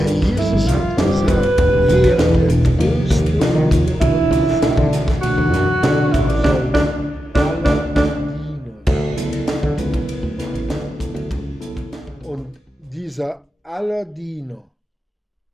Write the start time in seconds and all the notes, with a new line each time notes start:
Already playing: G2 D3 G3 C4 F4 A#4
0.07 hi-hat pedal, ride
0.22 kick, snare
0.36 D3 F3 G3 C4 E4 A4, muted fretless electric bass stroke, ride
0.53 G1
0.67 C2 F4, snare, hi-hat pedal, ride
0.83 muted fretless electric bass stroke
0.97 G2 D3 G3 C4 F4 G4 C5, snare, ride
1.27 G1 B4, kick, hi-hat pedal, ride
1.43 ride
1.58 E1 B2 E3 A3 D4 G4, kick, ride
1.73 E1
1.88 E1, hi-hat pedal, ride
2.04 kick, snare, ride
2.18 E2 B2 E3 A3 D4 E4, snare, ride
2.34 kick
2.48 E1, hi-hat pedal, ride
2.65 kick, ride
2.79 D#2 C3 F3 A#3 D#4 G4, ride
3.10 D#2, kick, snare, hi-hat pedal, ride
3.26 ride
3.39 C3 F3 A#3 D#4 F4, snare, ride
3.55 D#3
3.71 D#2, kick, hi-hat pedal, ride
3.87 ride
4.00 D2 B2 E3 A3 D4 E4 F#4, kick, ride
4.31 C#2, hi-hat pedal, ride
4.48 snare
4.62 B2 E3 A3 D4 F#4, muted fretless electric bass stroke, snare, ride
4.77 D3, kick
4.93 snare, hi-hat pedal, ride
5.08 kick, snare
5.21 B2 E3 A3 D4 F#4, muted fretless electric bass stroke, ride
5.38 D2
5.53 F#2, snare, hi-hat pedal, ride
5.68 muted fretless electric bass stroke
5.83 B2 D3 E3 A3 D4 F#4, snare, ride
6.12 A1 E4, kick, snare, hi-hat pedal, ride
6.27 D4, ride
6.43 D2 A3 C#4 D4, kick, snare
6.74 D2 A3 C#4 D4, kick, snare
7.35 D2 A3 C#4 D4, kick, snare
7.64 D2 A3 C#4 D4, kick, snare
7.95 D2 A3 C#4 D4, kick, snare
8.86 D2, kick, crash
9.17 C#3 F#3 B3 E4 A4, hi-hat pedal, ride
9.33 ride
9.48 snare, ride
9.63 D3, kick
9.78 C#2 C#3 F#3 B3 E4 B4, hi-hat pedal, ride
9.94 kick, ride
10.08 muted fretless electric bass stroke, ride
10.23 D2
10.38 C#3 F#3 B3 E4 B4, snare, hi-hat pedal, ride
10.54 A1, ride
10.68 D2, snare, ride
10.99 C#3 F#3 B3 E4 A4, kick, hi-hat pedal, ride
11.15 D2, ride
11.31 C#2, kick, ride
11.60 C#3 F#3 B3 E4 A4, hi-hat pedal, ride
11.77 kick, ride
11.93 snare, ride
12.07 C#3, kick
12.21 B1 C#3 F#3 B3 E4 B4, hi-hat pedal, ride
12.38 kick, snare, ride
12.51 muted fretless electric bass stroke, ride
12.67 C2
12.82 E3 A3 D4 G4 C5, kick, snare, hi-hat pedal, ride
12.98 G2, ride
13.12 C2 F#5, snare, ride
13.42 E3 D4 G4 A4 A#4 D5, kick, hi-hat pedal, ride
13.59 C2, ride